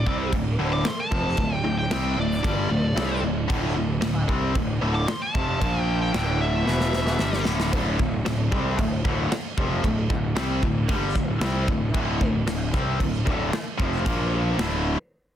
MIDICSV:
0, 0, Header, 1, 7, 480
1, 0, Start_track
1, 0, Key_signature, -1, "minor"
1, 0, Tempo, 527704
1, 1258, Time_signature, 4, 2, 24, 8
1, 13643, End_track
2, 0, Start_track
2, 0, Title_t, "Lead electric guitar"
2, 0, Program_c, 0, 29
2, 0, Note_on_c, 0, 74, 97
2, 271, Note_off_c, 0, 74, 0
2, 664, Note_on_c, 0, 86, 100
2, 777, Note_off_c, 0, 86, 0
2, 791, Note_on_c, 0, 84, 104
2, 901, Note_off_c, 0, 84, 0
2, 909, Note_on_c, 0, 81, 104
2, 1409, Note_off_c, 0, 81, 0
2, 1409, Note_on_c, 0, 79, 104
2, 1603, Note_off_c, 0, 79, 0
2, 1625, Note_on_c, 0, 79, 89
2, 1738, Note_off_c, 0, 79, 0
2, 1760, Note_on_c, 0, 79, 99
2, 1982, Note_off_c, 0, 79, 0
2, 1998, Note_on_c, 0, 74, 113
2, 2921, Note_off_c, 0, 74, 0
2, 4504, Note_on_c, 0, 86, 115
2, 4619, Note_off_c, 0, 86, 0
2, 4623, Note_on_c, 0, 84, 109
2, 4738, Note_off_c, 0, 84, 0
2, 4747, Note_on_c, 0, 81, 104
2, 5293, Note_off_c, 0, 81, 0
2, 5293, Note_on_c, 0, 79, 104
2, 5443, Note_off_c, 0, 79, 0
2, 5473, Note_on_c, 0, 79, 99
2, 5584, Note_off_c, 0, 79, 0
2, 5595, Note_on_c, 0, 79, 98
2, 5821, Note_off_c, 0, 79, 0
2, 5833, Note_on_c, 0, 76, 110
2, 6759, Note_off_c, 0, 76, 0
2, 13643, End_track
3, 0, Start_track
3, 0, Title_t, "Distorted electric guitar"
3, 0, Program_c, 1, 30
3, 58, Note_on_c, 1, 48, 79
3, 62, Note_on_c, 1, 55, 87
3, 66, Note_on_c, 1, 60, 96
3, 290, Note_off_c, 1, 48, 0
3, 292, Note_off_c, 1, 55, 0
3, 294, Note_off_c, 1, 60, 0
3, 306, Note_on_c, 1, 38, 57
3, 309, Note_on_c, 1, 45, 73
3, 493, Note_off_c, 1, 38, 0
3, 495, Note_off_c, 1, 45, 0
3, 536, Note_on_c, 1, 38, 90
3, 542, Note_on_c, 1, 50, 89
3, 543, Note_on_c, 1, 45, 101
3, 769, Note_off_c, 1, 38, 0
3, 773, Note_off_c, 1, 45, 0
3, 773, Note_off_c, 1, 50, 0
3, 1014, Note_on_c, 1, 41, 90
3, 1015, Note_on_c, 1, 48, 91
3, 1020, Note_on_c, 1, 53, 98
3, 1249, Note_off_c, 1, 41, 0
3, 1249, Note_off_c, 1, 48, 0
3, 1252, Note_off_c, 1, 53, 0
3, 1256, Note_on_c, 1, 38, 60
3, 1257, Note_on_c, 1, 45, 77
3, 1449, Note_off_c, 1, 38, 0
3, 1449, Note_off_c, 1, 45, 0
3, 1497, Note_on_c, 1, 38, 63
3, 1497, Note_on_c, 1, 45, 76
3, 1690, Note_off_c, 1, 38, 0
3, 1690, Note_off_c, 1, 45, 0
3, 1740, Note_on_c, 1, 48, 104
3, 1743, Note_on_c, 1, 55, 94
3, 1743, Note_on_c, 1, 60, 113
3, 1972, Note_off_c, 1, 48, 0
3, 1974, Note_off_c, 1, 55, 0
3, 1974, Note_off_c, 1, 60, 0
3, 1980, Note_on_c, 1, 45, 71
3, 1981, Note_on_c, 1, 38, 59
3, 2172, Note_off_c, 1, 38, 0
3, 2172, Note_off_c, 1, 45, 0
3, 2209, Note_on_c, 1, 43, 94
3, 2209, Note_on_c, 1, 50, 86
3, 2215, Note_on_c, 1, 55, 103
3, 2447, Note_off_c, 1, 43, 0
3, 2447, Note_off_c, 1, 50, 0
3, 2450, Note_off_c, 1, 55, 0
3, 2454, Note_on_c, 1, 38, 69
3, 2462, Note_on_c, 1, 45, 73
3, 2649, Note_off_c, 1, 38, 0
3, 2653, Note_off_c, 1, 45, 0
3, 2692, Note_on_c, 1, 48, 91
3, 2692, Note_on_c, 1, 55, 96
3, 2696, Note_on_c, 1, 60, 103
3, 2923, Note_off_c, 1, 48, 0
3, 2926, Note_off_c, 1, 55, 0
3, 2926, Note_on_c, 1, 38, 68
3, 2930, Note_on_c, 1, 45, 72
3, 2931, Note_off_c, 1, 60, 0
3, 3125, Note_off_c, 1, 38, 0
3, 3127, Note_off_c, 1, 45, 0
3, 3164, Note_on_c, 1, 38, 100
3, 3164, Note_on_c, 1, 45, 112
3, 3166, Note_on_c, 1, 50, 112
3, 3401, Note_off_c, 1, 38, 0
3, 3405, Note_off_c, 1, 45, 0
3, 3406, Note_off_c, 1, 50, 0
3, 3412, Note_on_c, 1, 38, 60
3, 3418, Note_on_c, 1, 45, 73
3, 3608, Note_off_c, 1, 38, 0
3, 3611, Note_off_c, 1, 45, 0
3, 3646, Note_on_c, 1, 38, 72
3, 3646, Note_on_c, 1, 45, 72
3, 3845, Note_off_c, 1, 38, 0
3, 3845, Note_off_c, 1, 45, 0
3, 3892, Note_on_c, 1, 48, 86
3, 3896, Note_on_c, 1, 55, 97
3, 3902, Note_on_c, 1, 60, 99
3, 4129, Note_off_c, 1, 48, 0
3, 4131, Note_off_c, 1, 55, 0
3, 4133, Note_on_c, 1, 38, 72
3, 4134, Note_off_c, 1, 60, 0
3, 4139, Note_on_c, 1, 45, 69
3, 4329, Note_off_c, 1, 38, 0
3, 4332, Note_off_c, 1, 45, 0
3, 4380, Note_on_c, 1, 38, 91
3, 4386, Note_on_c, 1, 45, 99
3, 4386, Note_on_c, 1, 50, 109
3, 4608, Note_off_c, 1, 38, 0
3, 4616, Note_off_c, 1, 45, 0
3, 4616, Note_off_c, 1, 50, 0
3, 4867, Note_on_c, 1, 41, 95
3, 4875, Note_on_c, 1, 48, 106
3, 4875, Note_on_c, 1, 53, 99
3, 5086, Note_off_c, 1, 41, 0
3, 5086, Note_off_c, 1, 53, 0
3, 5090, Note_on_c, 1, 46, 102
3, 5093, Note_off_c, 1, 48, 0
3, 5097, Note_on_c, 1, 53, 107
3, 5100, Note_on_c, 1, 58, 103
3, 5569, Note_off_c, 1, 46, 0
3, 5572, Note_off_c, 1, 53, 0
3, 5574, Note_off_c, 1, 58, 0
3, 5576, Note_on_c, 1, 38, 98
3, 5579, Note_on_c, 1, 45, 100
3, 5586, Note_on_c, 1, 50, 112
3, 6051, Note_off_c, 1, 38, 0
3, 6053, Note_off_c, 1, 45, 0
3, 6054, Note_on_c, 1, 40, 90
3, 6057, Note_off_c, 1, 50, 0
3, 6058, Note_on_c, 1, 47, 101
3, 6063, Note_on_c, 1, 52, 99
3, 6531, Note_off_c, 1, 40, 0
3, 6533, Note_off_c, 1, 47, 0
3, 6535, Note_off_c, 1, 52, 0
3, 6541, Note_on_c, 1, 43, 89
3, 6541, Note_on_c, 1, 50, 92
3, 6550, Note_on_c, 1, 55, 108
3, 6774, Note_off_c, 1, 43, 0
3, 6774, Note_off_c, 1, 50, 0
3, 6779, Note_off_c, 1, 55, 0
3, 6780, Note_on_c, 1, 38, 91
3, 6785, Note_on_c, 1, 45, 96
3, 6787, Note_on_c, 1, 50, 109
3, 7014, Note_off_c, 1, 38, 0
3, 7016, Note_off_c, 1, 45, 0
3, 7017, Note_off_c, 1, 50, 0
3, 7024, Note_on_c, 1, 38, 93
3, 7027, Note_on_c, 1, 45, 94
3, 7031, Note_on_c, 1, 50, 103
3, 7250, Note_off_c, 1, 38, 0
3, 7255, Note_off_c, 1, 45, 0
3, 7259, Note_off_c, 1, 50, 0
3, 7261, Note_on_c, 1, 38, 68
3, 7266, Note_on_c, 1, 45, 72
3, 7454, Note_off_c, 1, 38, 0
3, 7456, Note_off_c, 1, 45, 0
3, 7508, Note_on_c, 1, 38, 65
3, 7518, Note_on_c, 1, 45, 76
3, 7697, Note_off_c, 1, 38, 0
3, 7702, Note_off_c, 1, 45, 0
3, 7748, Note_on_c, 1, 48, 83
3, 7751, Note_on_c, 1, 55, 94
3, 7752, Note_on_c, 1, 60, 97
3, 7978, Note_off_c, 1, 48, 0
3, 7979, Note_off_c, 1, 55, 0
3, 7980, Note_off_c, 1, 60, 0
3, 8002, Note_on_c, 1, 38, 67
3, 8002, Note_on_c, 1, 45, 72
3, 8184, Note_off_c, 1, 38, 0
3, 8184, Note_off_c, 1, 45, 0
3, 8225, Note_on_c, 1, 38, 92
3, 8232, Note_on_c, 1, 45, 99
3, 8238, Note_on_c, 1, 50, 102
3, 8456, Note_off_c, 1, 38, 0
3, 8460, Note_off_c, 1, 45, 0
3, 8463, Note_off_c, 1, 50, 0
3, 8711, Note_on_c, 1, 41, 97
3, 8716, Note_on_c, 1, 48, 98
3, 8720, Note_on_c, 1, 53, 96
3, 8939, Note_off_c, 1, 41, 0
3, 8942, Note_off_c, 1, 48, 0
3, 8942, Note_on_c, 1, 38, 68
3, 8944, Note_off_c, 1, 53, 0
3, 8948, Note_on_c, 1, 45, 85
3, 9134, Note_off_c, 1, 38, 0
3, 9137, Note_off_c, 1, 45, 0
3, 9188, Note_on_c, 1, 38, 73
3, 9194, Note_on_c, 1, 45, 77
3, 9377, Note_off_c, 1, 38, 0
3, 9380, Note_off_c, 1, 45, 0
3, 9423, Note_on_c, 1, 48, 97
3, 9427, Note_on_c, 1, 55, 99
3, 9429, Note_on_c, 1, 60, 110
3, 9655, Note_off_c, 1, 48, 0
3, 9657, Note_off_c, 1, 55, 0
3, 9658, Note_off_c, 1, 60, 0
3, 9667, Note_on_c, 1, 38, 65
3, 9670, Note_on_c, 1, 45, 74
3, 9857, Note_off_c, 1, 38, 0
3, 9858, Note_off_c, 1, 45, 0
3, 9909, Note_on_c, 1, 50, 102
3, 9911, Note_on_c, 1, 43, 96
3, 9917, Note_on_c, 1, 55, 101
3, 10138, Note_off_c, 1, 50, 0
3, 10139, Note_off_c, 1, 43, 0
3, 10142, Note_off_c, 1, 55, 0
3, 10147, Note_on_c, 1, 45, 74
3, 10148, Note_on_c, 1, 38, 65
3, 10336, Note_off_c, 1, 45, 0
3, 10337, Note_off_c, 1, 38, 0
3, 10380, Note_on_c, 1, 48, 97
3, 10389, Note_on_c, 1, 55, 98
3, 10389, Note_on_c, 1, 60, 112
3, 10613, Note_off_c, 1, 48, 0
3, 10618, Note_off_c, 1, 55, 0
3, 10618, Note_off_c, 1, 60, 0
3, 10629, Note_on_c, 1, 38, 67
3, 10631, Note_on_c, 1, 45, 71
3, 10817, Note_off_c, 1, 38, 0
3, 10818, Note_off_c, 1, 45, 0
3, 10860, Note_on_c, 1, 38, 98
3, 10867, Note_on_c, 1, 45, 102
3, 10868, Note_on_c, 1, 50, 113
3, 11093, Note_off_c, 1, 38, 0
3, 11097, Note_off_c, 1, 45, 0
3, 11097, Note_off_c, 1, 50, 0
3, 11105, Note_on_c, 1, 38, 63
3, 11110, Note_on_c, 1, 45, 80
3, 11295, Note_off_c, 1, 38, 0
3, 11298, Note_off_c, 1, 45, 0
3, 11344, Note_on_c, 1, 38, 75
3, 11348, Note_on_c, 1, 45, 69
3, 11534, Note_off_c, 1, 38, 0
3, 11537, Note_off_c, 1, 45, 0
3, 11586, Note_on_c, 1, 48, 82
3, 11589, Note_on_c, 1, 55, 103
3, 11594, Note_on_c, 1, 60, 98
3, 11813, Note_off_c, 1, 48, 0
3, 11817, Note_on_c, 1, 38, 65
3, 11818, Note_off_c, 1, 55, 0
3, 11821, Note_off_c, 1, 60, 0
3, 11823, Note_on_c, 1, 45, 74
3, 12011, Note_off_c, 1, 38, 0
3, 12014, Note_off_c, 1, 45, 0
3, 12058, Note_on_c, 1, 38, 108
3, 12061, Note_on_c, 1, 45, 114
3, 12069, Note_on_c, 1, 50, 104
3, 12292, Note_off_c, 1, 38, 0
3, 12293, Note_off_c, 1, 45, 0
3, 12298, Note_off_c, 1, 50, 0
3, 12533, Note_on_c, 1, 48, 95
3, 12536, Note_on_c, 1, 41, 96
3, 12540, Note_on_c, 1, 53, 99
3, 12770, Note_off_c, 1, 48, 0
3, 12771, Note_off_c, 1, 41, 0
3, 12773, Note_off_c, 1, 53, 0
3, 12787, Note_on_c, 1, 46, 93
3, 12792, Note_on_c, 1, 53, 108
3, 12792, Note_on_c, 1, 58, 107
3, 13256, Note_off_c, 1, 46, 0
3, 13258, Note_off_c, 1, 53, 0
3, 13259, Note_off_c, 1, 58, 0
3, 13265, Note_on_c, 1, 38, 90
3, 13275, Note_on_c, 1, 45, 104
3, 13277, Note_on_c, 1, 50, 110
3, 13643, Note_off_c, 1, 38, 0
3, 13643, Note_off_c, 1, 45, 0
3, 13643, Note_off_c, 1, 50, 0
3, 13643, End_track
4, 0, Start_track
4, 0, Title_t, "Picked electric bass"
4, 0, Program_c, 2, 34
4, 59, Note_on_c, 2, 36, 92
4, 281, Note_off_c, 2, 36, 0
4, 295, Note_on_c, 2, 26, 93
4, 519, Note_off_c, 2, 26, 0
4, 535, Note_on_c, 2, 26, 86
4, 759, Note_off_c, 2, 26, 0
4, 1019, Note_on_c, 2, 29, 95
4, 1242, Note_off_c, 2, 29, 0
4, 1254, Note_on_c, 2, 26, 83
4, 1479, Note_off_c, 2, 26, 0
4, 1486, Note_on_c, 2, 26, 83
4, 1715, Note_off_c, 2, 26, 0
4, 1728, Note_on_c, 2, 36, 96
4, 1956, Note_off_c, 2, 36, 0
4, 1971, Note_on_c, 2, 26, 78
4, 2198, Note_off_c, 2, 26, 0
4, 2225, Note_on_c, 2, 31, 103
4, 2445, Note_off_c, 2, 31, 0
4, 2453, Note_on_c, 2, 26, 78
4, 2679, Note_off_c, 2, 26, 0
4, 2702, Note_on_c, 2, 36, 92
4, 2924, Note_off_c, 2, 36, 0
4, 2938, Note_on_c, 2, 26, 77
4, 3162, Note_off_c, 2, 26, 0
4, 3183, Note_on_c, 2, 26, 98
4, 3405, Note_off_c, 2, 26, 0
4, 3417, Note_on_c, 2, 26, 85
4, 3642, Note_off_c, 2, 26, 0
4, 3667, Note_on_c, 2, 26, 81
4, 3887, Note_off_c, 2, 26, 0
4, 3904, Note_on_c, 2, 36, 94
4, 4125, Note_off_c, 2, 36, 0
4, 4141, Note_on_c, 2, 26, 86
4, 4364, Note_off_c, 2, 26, 0
4, 4379, Note_on_c, 2, 26, 99
4, 4603, Note_off_c, 2, 26, 0
4, 4870, Note_on_c, 2, 29, 89
4, 5089, Note_off_c, 2, 29, 0
4, 5110, Note_on_c, 2, 34, 98
4, 5553, Note_off_c, 2, 34, 0
4, 5582, Note_on_c, 2, 26, 95
4, 6028, Note_off_c, 2, 26, 0
4, 6067, Note_on_c, 2, 28, 112
4, 6511, Note_off_c, 2, 28, 0
4, 6543, Note_on_c, 2, 31, 96
4, 6766, Note_off_c, 2, 31, 0
4, 6786, Note_on_c, 2, 26, 89
4, 7007, Note_off_c, 2, 26, 0
4, 7030, Note_on_c, 2, 26, 94
4, 7249, Note_off_c, 2, 26, 0
4, 7272, Note_on_c, 2, 26, 86
4, 7490, Note_off_c, 2, 26, 0
4, 7513, Note_on_c, 2, 26, 82
4, 7731, Note_off_c, 2, 26, 0
4, 7752, Note_on_c, 2, 36, 95
4, 7971, Note_off_c, 2, 36, 0
4, 7995, Note_on_c, 2, 26, 91
4, 8212, Note_off_c, 2, 26, 0
4, 8230, Note_on_c, 2, 26, 93
4, 8449, Note_off_c, 2, 26, 0
4, 8712, Note_on_c, 2, 29, 94
4, 8931, Note_off_c, 2, 29, 0
4, 8947, Note_on_c, 2, 26, 83
4, 9168, Note_off_c, 2, 26, 0
4, 9184, Note_on_c, 2, 26, 84
4, 9406, Note_off_c, 2, 26, 0
4, 9422, Note_on_c, 2, 36, 106
4, 9645, Note_off_c, 2, 36, 0
4, 9665, Note_on_c, 2, 26, 83
4, 9887, Note_off_c, 2, 26, 0
4, 9908, Note_on_c, 2, 31, 104
4, 10128, Note_off_c, 2, 31, 0
4, 10151, Note_on_c, 2, 26, 84
4, 10370, Note_off_c, 2, 26, 0
4, 10378, Note_on_c, 2, 36, 101
4, 10603, Note_off_c, 2, 36, 0
4, 10625, Note_on_c, 2, 26, 80
4, 10846, Note_off_c, 2, 26, 0
4, 10861, Note_on_c, 2, 26, 101
4, 11084, Note_off_c, 2, 26, 0
4, 11109, Note_on_c, 2, 26, 86
4, 11329, Note_off_c, 2, 26, 0
4, 11333, Note_on_c, 2, 26, 93
4, 11560, Note_off_c, 2, 26, 0
4, 11585, Note_on_c, 2, 36, 91
4, 11806, Note_off_c, 2, 36, 0
4, 11825, Note_on_c, 2, 26, 91
4, 12046, Note_off_c, 2, 26, 0
4, 12069, Note_on_c, 2, 26, 100
4, 12288, Note_off_c, 2, 26, 0
4, 12546, Note_on_c, 2, 29, 98
4, 12766, Note_off_c, 2, 29, 0
4, 12791, Note_on_c, 2, 34, 99
4, 13232, Note_off_c, 2, 34, 0
4, 13264, Note_on_c, 2, 26, 98
4, 13643, Note_off_c, 2, 26, 0
4, 13643, End_track
5, 0, Start_track
5, 0, Title_t, "Muted distorted electric guitar strokes"
5, 781, Note_on_c, 9, 29, 54
5, 872, Note_off_c, 9, 29, 0
5, 4619, Note_on_c, 9, 29, 53
5, 4710, Note_off_c, 9, 29, 0
5, 8469, Note_on_c, 9, 29, 55
5, 8560, Note_off_c, 9, 29, 0
5, 12302, Note_on_c, 9, 29, 61
5, 12393, Note_off_c, 9, 29, 0
5, 13643, End_track
6, 0, Start_track
6, 0, Title_t, "Muted picked electric bass strokes"
6, 774, Note_on_c, 9, 29, 40
6, 865, Note_off_c, 9, 29, 0
6, 4621, Note_on_c, 9, 29, 42
6, 4712, Note_off_c, 9, 29, 0
6, 8456, Note_on_c, 9, 29, 39
6, 8547, Note_off_c, 9, 29, 0
6, 12307, Note_on_c, 9, 29, 40
6, 12398, Note_off_c, 9, 29, 0
6, 13643, End_track
7, 0, Start_track
7, 0, Title_t, "Drums"
7, 59, Note_on_c, 9, 36, 92
7, 150, Note_off_c, 9, 36, 0
7, 296, Note_on_c, 9, 36, 86
7, 296, Note_on_c, 9, 49, 61
7, 387, Note_off_c, 9, 36, 0
7, 387, Note_off_c, 9, 49, 0
7, 772, Note_on_c, 9, 49, 57
7, 773, Note_on_c, 9, 38, 116
7, 863, Note_off_c, 9, 49, 0
7, 864, Note_off_c, 9, 38, 0
7, 1017, Note_on_c, 9, 36, 100
7, 1108, Note_off_c, 9, 36, 0
7, 1247, Note_on_c, 9, 49, 61
7, 1255, Note_on_c, 9, 36, 92
7, 1338, Note_off_c, 9, 49, 0
7, 1346, Note_off_c, 9, 36, 0
7, 1738, Note_on_c, 9, 38, 114
7, 1738, Note_on_c, 9, 49, 72
7, 1828, Note_off_c, 9, 49, 0
7, 1829, Note_off_c, 9, 38, 0
7, 2223, Note_on_c, 9, 36, 111
7, 2227, Note_on_c, 9, 49, 66
7, 2314, Note_off_c, 9, 36, 0
7, 2318, Note_off_c, 9, 49, 0
7, 2705, Note_on_c, 9, 49, 61
7, 2706, Note_on_c, 9, 38, 126
7, 2796, Note_off_c, 9, 49, 0
7, 2797, Note_off_c, 9, 38, 0
7, 3183, Note_on_c, 9, 36, 109
7, 3183, Note_on_c, 9, 49, 62
7, 3273, Note_off_c, 9, 49, 0
7, 3274, Note_off_c, 9, 36, 0
7, 3656, Note_on_c, 9, 49, 64
7, 3657, Note_on_c, 9, 38, 111
7, 3747, Note_off_c, 9, 49, 0
7, 3748, Note_off_c, 9, 38, 0
7, 3901, Note_on_c, 9, 36, 110
7, 3992, Note_off_c, 9, 36, 0
7, 4141, Note_on_c, 9, 49, 56
7, 4142, Note_on_c, 9, 36, 93
7, 4232, Note_off_c, 9, 49, 0
7, 4233, Note_off_c, 9, 36, 0
7, 4623, Note_on_c, 9, 49, 65
7, 4624, Note_on_c, 9, 38, 127
7, 4714, Note_off_c, 9, 49, 0
7, 4715, Note_off_c, 9, 38, 0
7, 4866, Note_on_c, 9, 36, 120
7, 4957, Note_off_c, 9, 36, 0
7, 5108, Note_on_c, 9, 36, 102
7, 5111, Note_on_c, 9, 49, 59
7, 5199, Note_off_c, 9, 36, 0
7, 5202, Note_off_c, 9, 49, 0
7, 5588, Note_on_c, 9, 49, 60
7, 5589, Note_on_c, 9, 38, 115
7, 5679, Note_off_c, 9, 49, 0
7, 5680, Note_off_c, 9, 38, 0
7, 6072, Note_on_c, 9, 38, 65
7, 6163, Note_off_c, 9, 38, 0
7, 6188, Note_on_c, 9, 38, 60
7, 6279, Note_off_c, 9, 38, 0
7, 6305, Note_on_c, 9, 38, 77
7, 6396, Note_off_c, 9, 38, 0
7, 6428, Note_on_c, 9, 38, 76
7, 6519, Note_off_c, 9, 38, 0
7, 6541, Note_on_c, 9, 38, 96
7, 6632, Note_off_c, 9, 38, 0
7, 6667, Note_on_c, 9, 38, 81
7, 6758, Note_off_c, 9, 38, 0
7, 6779, Note_on_c, 9, 38, 105
7, 6870, Note_off_c, 9, 38, 0
7, 6910, Note_on_c, 9, 38, 95
7, 7001, Note_off_c, 9, 38, 0
7, 7030, Note_on_c, 9, 49, 62
7, 7031, Note_on_c, 9, 36, 103
7, 7121, Note_off_c, 9, 49, 0
7, 7122, Note_off_c, 9, 36, 0
7, 7272, Note_on_c, 9, 36, 101
7, 7363, Note_off_c, 9, 36, 0
7, 7514, Note_on_c, 9, 49, 63
7, 7515, Note_on_c, 9, 38, 118
7, 7605, Note_off_c, 9, 49, 0
7, 7606, Note_off_c, 9, 38, 0
7, 7751, Note_on_c, 9, 36, 109
7, 7842, Note_off_c, 9, 36, 0
7, 7993, Note_on_c, 9, 36, 100
7, 7996, Note_on_c, 9, 49, 64
7, 8084, Note_off_c, 9, 36, 0
7, 8087, Note_off_c, 9, 49, 0
7, 8232, Note_on_c, 9, 36, 107
7, 8323, Note_off_c, 9, 36, 0
7, 8476, Note_on_c, 9, 49, 66
7, 8477, Note_on_c, 9, 38, 119
7, 8567, Note_off_c, 9, 49, 0
7, 8568, Note_off_c, 9, 38, 0
7, 8711, Note_on_c, 9, 36, 113
7, 8802, Note_off_c, 9, 36, 0
7, 8950, Note_on_c, 9, 36, 85
7, 8955, Note_on_c, 9, 49, 62
7, 9041, Note_off_c, 9, 36, 0
7, 9046, Note_off_c, 9, 49, 0
7, 9188, Note_on_c, 9, 36, 105
7, 9279, Note_off_c, 9, 36, 0
7, 9428, Note_on_c, 9, 49, 63
7, 9429, Note_on_c, 9, 38, 114
7, 9519, Note_off_c, 9, 49, 0
7, 9520, Note_off_c, 9, 38, 0
7, 9667, Note_on_c, 9, 36, 85
7, 9758, Note_off_c, 9, 36, 0
7, 9905, Note_on_c, 9, 49, 69
7, 9907, Note_on_c, 9, 36, 119
7, 9996, Note_off_c, 9, 49, 0
7, 9998, Note_off_c, 9, 36, 0
7, 10147, Note_on_c, 9, 36, 96
7, 10238, Note_off_c, 9, 36, 0
7, 10382, Note_on_c, 9, 49, 66
7, 10383, Note_on_c, 9, 38, 119
7, 10473, Note_off_c, 9, 49, 0
7, 10474, Note_off_c, 9, 38, 0
7, 10626, Note_on_c, 9, 36, 102
7, 10716, Note_off_c, 9, 36, 0
7, 10865, Note_on_c, 9, 36, 105
7, 10865, Note_on_c, 9, 49, 70
7, 10956, Note_off_c, 9, 36, 0
7, 10956, Note_off_c, 9, 49, 0
7, 11106, Note_on_c, 9, 36, 98
7, 11197, Note_off_c, 9, 36, 0
7, 11347, Note_on_c, 9, 49, 70
7, 11348, Note_on_c, 9, 38, 111
7, 11438, Note_off_c, 9, 49, 0
7, 11439, Note_off_c, 9, 38, 0
7, 11587, Note_on_c, 9, 36, 102
7, 11678, Note_off_c, 9, 36, 0
7, 11827, Note_on_c, 9, 36, 97
7, 11830, Note_on_c, 9, 49, 61
7, 11918, Note_off_c, 9, 36, 0
7, 11921, Note_off_c, 9, 49, 0
7, 12070, Note_on_c, 9, 36, 115
7, 12161, Note_off_c, 9, 36, 0
7, 12309, Note_on_c, 9, 49, 63
7, 12310, Note_on_c, 9, 38, 120
7, 12400, Note_off_c, 9, 49, 0
7, 12401, Note_off_c, 9, 38, 0
7, 12549, Note_on_c, 9, 36, 113
7, 12640, Note_off_c, 9, 36, 0
7, 12790, Note_on_c, 9, 36, 105
7, 12797, Note_on_c, 9, 49, 61
7, 12881, Note_off_c, 9, 36, 0
7, 12888, Note_off_c, 9, 49, 0
7, 13273, Note_on_c, 9, 49, 66
7, 13274, Note_on_c, 9, 38, 127
7, 13364, Note_off_c, 9, 38, 0
7, 13364, Note_off_c, 9, 49, 0
7, 13643, End_track
0, 0, End_of_file